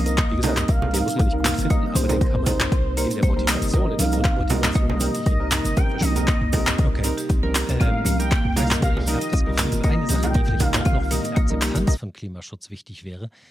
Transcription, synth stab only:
0.06 0.17 G3 medium
0.06 0.17 C4 medium
0.06 0.17 D#4 medium
0.06 0.17 A#4 medium
0.43 0.91 G3 loud
0.43 0.91 C4 medium
0.43 0.91 D#4 medium
0.43 0.91 A#4 loud
0.94 1.02 G3 loud
0.94 1.03 C4 medium
0.94 1.03 D#4 medium
0.94 1.02 A#4 loud
1.33 1.67 G3 medium
1.33 1.67 C4 medium
1.33 1.67 D#4 medium
1.33 1.67 A#4 medium
1.70 2.06 G3 medium
1.70 2.06 C4 medium
1.70 2.06 D#4 medium
1.70 2.06 A#4 medium
2.09 2.21 G3 medium
2.09 2.21 C4 medium
2.09 2.21 D#4 medium
2.09 2.21 A#4 medium
2.46 2.94 G3 loud
2.46 2.95 C4 medium
2.46 2.94 D#4 loud
2.46 2.94 A#4 loud
2.97 3.06 G3 loud
2.97 3.06 C4 medium
2.97 3.06 D#4 medium
2.97 3.06 A#4 loud
3.36 3.71 G3 medium
3.36 3.71 C4 medium
3.36 3.71 D#4 medium
3.36 3.71 A#4 medium
3.73 4.10 G3 medium
3.73 4.10 C4 medium
3.73 4.09 D#4 medium
3.73 4.10 A#4 medium
4.13 4.24 G3 medium
4.13 4.24 C4 medium
4.13 4.24 D#4 medium
4.13 4.24 A#4 medium
4.50 4.98 G3 loud
4.50 4.98 C4 medium
4.50 4.98 D#4 medium
4.50 4.98 A#4 loud
5.01 5.09 G3 loud
5.01 5.09 C4 medium
5.01 5.09 D#4 medium
5.01 5.09 A#4 loud
5.40 5.74 G3 medium
5.40 5.74 C4 medium
5.40 5.74 D#4 medium
5.40 5.74 A#4 loud
5.77 6.13 G3 medium
5.77 6.13 C4 medium
5.77 6.13 D#4 medium
5.77 6.13 A#4 medium
6.16 6.28 G3 medium
6.16 6.28 C4 medium
6.16 6.28 D#4 medium
6.16 6.28 A#4 medium
6.53 7.01 G3 loud
6.53 7.01 C4 medium
6.53 7.01 D#4 medium
6.53 7.01 A#4 loud
7.04 7.12 G3 medium
7.04 7.13 C4 medium
7.04 7.13 D#4 medium
7.04 7.13 A#4 loud
7.43 7.77 G3 medium
7.43 7.77 C4 medium
7.43 7.77 D#4 medium
7.43 7.77 A#4 medium
7.80 8.16 G3 medium
7.80 8.16 A#3 medium
7.80 8.16 D#4 medium
7.80 8.16 A#4 medium
8.19 8.31 G3 medium
8.19 8.31 A#3 medium
8.19 8.31 D#4 medium
8.19 8.31 A#4 medium
8.56 9.05 G3 loud
8.56 9.05 A#3 medium
8.56 9.05 D#4 medium
8.56 9.05 A#4 loud
9.07 9.16 G3 loud
9.07 9.16 A#3 medium
9.07 9.16 D#4 medium
9.07 9.16 A#4 loud
9.47 9.81 G3 medium
9.47 9.81 A#3 medium
9.47 9.81 D#4 medium
9.47 9.81 A#4 loud
9.84 10.20 G3 medium
9.84 10.20 A#3 medium
9.84 10.20 D#4 medium
9.84 10.20 A#4 medium
10.23 10.35 G3 medium
10.23 10.35 A#3 medium
10.23 10.35 D#4 medium
10.23 10.35 A#4 medium
10.60 11.08 G3 loud
10.60 11.08 A#3 medium
10.60 11.08 D#4 medium
10.60 11.08 A#4 loud
11.11 11.20 G3 loud
11.11 11.20 A#3 medium
11.11 11.19 D#4 medium
11.11 11.20 A#4 loud
11.50 11.84 G3 medium
11.50 11.84 A#3 medium
11.50 11.84 D#4 medium
11.50 11.84 A#4 medium
11.88 11.98 G3 medium
11.88 11.98 A#3 medium
11.88 11.98 D#4 medium
11.88 11.98 A#4 medium

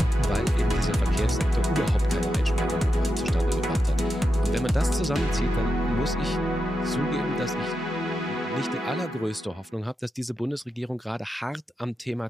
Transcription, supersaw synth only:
0.00 0.44 B3 medium
0.00 0.44 E4 medium
0.00 0.44 F#4 medium
0.00 0.44 G#4 medium
0.00 0.44 B4 medium
0.47 0.68 B3 medium
0.47 0.68 E4 medium
0.47 0.68 F#4 medium
0.47 0.68 G#4 medium
0.47 0.68 B4 medium
0.70 0.90 B3 medium
0.70 0.90 E4 medium
0.70 0.90 F#4 medium
0.70 0.90 G#4 medium
0.70 0.90 B4 medium
0.94 1.38 B3 medium
0.94 1.38 E4 medium
0.94 1.38 F#4 medium
0.94 1.38 G#4 medium
0.94 1.38 B4 medium
1.41 1.73 B3 medium
1.41 1.73 E4 medium
1.41 1.73 F#4 medium
1.41 1.73 G#4 medium
1.41 1.73 B4 loud
1.76 2.32 B3 medium
1.76 2.32 E4 medium
1.76 2.32 F#4 medium
1.76 2.32 G#4 medium
1.76 2.32 B4 medium
2.34 2.55 B3 medium
2.34 2.55 E4 medium
2.34 2.55 F#4 medium
2.34 2.55 G#4 medium
2.34 2.55 B4 medium
2.58 2.78 B3 medium
2.58 2.78 E4 medium
2.58 2.78 F#4 medium
2.58 2.78 G#4 medium
2.58 2.78 B4 medium
2.81 3.25 B3 medium
2.81 3.25 E4 medium
2.81 3.25 F#4 medium
2.81 3.25 G#4 medium
2.81 3.25 B4 medium
3.28 3.61 B3 medium
3.28 3.61 E4 medium
3.28 3.61 F#4 medium
3.28 3.61 G#4 medium
3.28 3.61 B4 loud
3.63 4.19 B3 medium
3.63 4.19 E4 medium
3.63 4.19 F#4 medium
3.63 4.19 G#4 medium
3.63 4.19 B4 medium
4.22 4.43 B3 medium
4.22 4.43 E4 medium
4.22 4.43 F#4 medium
4.22 4.43 G#4 medium
4.22 4.43 B4 medium
4.81 4.98 B3 medium
4.81 4.98 E4 medium
4.81 4.98 F#4 medium
4.81 4.98 G#4 medium
4.81 4.98 B4 medium
5.16 8.97 B3 medium
5.16 8.97 E4 medium
5.16 8.97 F#4 medium
5.16 8.97 G#4 medium
5.16 8.97 B4 medium

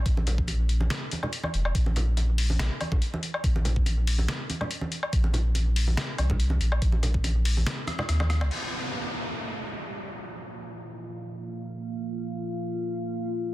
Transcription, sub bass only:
0.06 0.89 A#1 loud
1.54 1.73 F1 medium
1.75 2.58 A#1 loud
2.59 2.70 A#1 loud
3.44 4.27 A#1 loud
5.13 5.96 A#1 loud
6.18 6.60 C2 loud
6.61 6.80 A#1 loud
6.82 7.65 A#1 loud
8.09 8.43 D#2 medium
8.41 8.50 C#2 medium

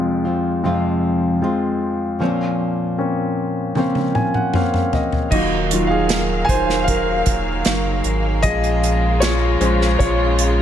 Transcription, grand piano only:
0.00 2.16 F2 soft
0.00 0.61 G#3 soft
0.00 0.61 C4 soft
0.00 0.62 F4 soft
0.63 1.39 G#3 soft
0.63 1.40 C4 soft
0.63 1.40 F4 soft
1.41 2.17 G#3 soft
1.41 2.18 C4 soft
1.41 2.18 F4 soft
2.20 5.28 A#2 soft
2.98 3.74 A#3 soft
2.98 3.74 C4 soft
2.98 3.74 C#4 soft
3.76 4.52 A#3 soft
3.76 4.52 C4 soft
3.76 4.52 C#4 soft
4.15 4.33 G#5 medium
4.35 4.53 F#5 soft
4.55 5.30 A#3 soft
4.55 5.30 C4 soft
4.55 5.30 C#4 soft
4.55 4.91 F5 medium
4.94 5.29 D#5 soft
5.31 5.87 F#4 medium
5.31 5.92 D#5 medium
5.71 6.23 F#3 soft
5.71 6.23 D#4 soft
5.71 6.23 F4 soft
5.87 6.45 G#4 medium
5.87 6.49 F5 medium
6.45 6.83 G#5 medium
6.49 6.85 C5 medium
6.84 7.99 F5 medium
6.89 8.01 A#4 medium
8.42 9.18 G#4 medium
8.42 9.23 D#5 loud
9.20 9.96 F4 medium
9.20 9.95 C#5 medium
9.60 10.61 G#3 soft
9.60 10.61 C#4 medium
9.60 10.61 C5 soft
9.99 10.61 F4 medium
9.99 10.61 C#5 medium

